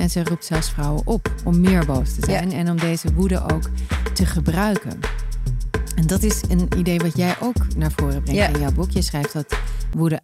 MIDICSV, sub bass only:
0, 0, Header, 1, 2, 480
1, 0, Start_track
1, 0, Tempo, 560748
1, 712, Time_signature, 4, 2, 24, 8
1, 8503, End_track
2, 0, Start_track
2, 0, Title_t, "Sub bass"
2, 0, Program_c, 0, 38
2, 471, Note_on_c, 0, 26, 99
2, 711, Note_on_c, 0, 28, 107
2, 724, Note_off_c, 0, 26, 0
2, 1012, Note_off_c, 0, 28, 0
2, 1078, Note_on_c, 0, 32, 83
2, 1370, Note_off_c, 0, 32, 0
2, 1431, Note_on_c, 0, 33, 99
2, 1629, Note_off_c, 0, 33, 0
2, 1670, Note_on_c, 0, 33, 103
2, 1972, Note_off_c, 0, 33, 0
2, 2631, Note_on_c, 0, 36, 109
2, 2933, Note_off_c, 0, 36, 0
2, 2998, Note_on_c, 0, 35, 96
2, 3291, Note_off_c, 0, 35, 0
2, 3350, Note_on_c, 0, 35, 88
2, 3549, Note_off_c, 0, 35, 0
2, 3590, Note_on_c, 0, 36, 105
2, 3892, Note_off_c, 0, 36, 0
2, 4314, Note_on_c, 0, 26, 104
2, 4552, Note_on_c, 0, 28, 105
2, 4565, Note_off_c, 0, 26, 0
2, 4853, Note_off_c, 0, 28, 0
2, 4919, Note_on_c, 0, 32, 86
2, 5211, Note_off_c, 0, 32, 0
2, 5272, Note_on_c, 0, 33, 96
2, 5470, Note_off_c, 0, 33, 0
2, 5512, Note_on_c, 0, 33, 107
2, 5813, Note_off_c, 0, 33, 0
2, 6472, Note_on_c, 0, 36, 109
2, 6773, Note_off_c, 0, 36, 0
2, 6838, Note_on_c, 0, 35, 94
2, 7130, Note_off_c, 0, 35, 0
2, 7191, Note_on_c, 0, 35, 88
2, 7390, Note_off_c, 0, 35, 0
2, 7432, Note_on_c, 0, 36, 104
2, 7733, Note_off_c, 0, 36, 0
2, 8152, Note_on_c, 0, 26, 100
2, 8395, Note_on_c, 0, 28, 105
2, 8407, Note_off_c, 0, 26, 0
2, 8503, Note_off_c, 0, 28, 0
2, 8503, End_track
0, 0, End_of_file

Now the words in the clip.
En ze roept zelfs vrouwen op om meer boos te zijn. En om deze woede ook te gebruiken. En dat is een idee wat jij ook naar voren brengt Ja. in jouw boek. Je schrijft dat woede